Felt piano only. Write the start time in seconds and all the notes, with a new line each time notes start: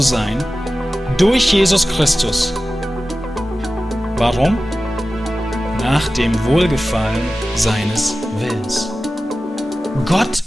Already playing: B3 E4 G4
0.12 B3
0.39 E4
0.66 B3
0.93 G4
1.20 B3
1.47 E4
1.74 B3
2.01 E4
2.28 B3
2.55 G4
2.82 B3
3.09 E4
3.36 A3
3.63 E4
3.91 A3
4.17 G4
4.44 A3
4.71 E4
4.98 A3
5.25 E4
5.52 A3
5.79 G4
6.06 A3
6.33 E4
6.61 A3
6.88 C#5
7.15 E4
7.42 G4
7.68 A3
7.95 D4
8.22 A3
8.49 F#4
8.76 A3
9.04 D4
9.31 A3
9.59 D4
9.85 A3
10.13 F#4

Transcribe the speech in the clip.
sein durch Jesus Christus. Warum? Nach dem Wohlgefallen seines Willens. Gott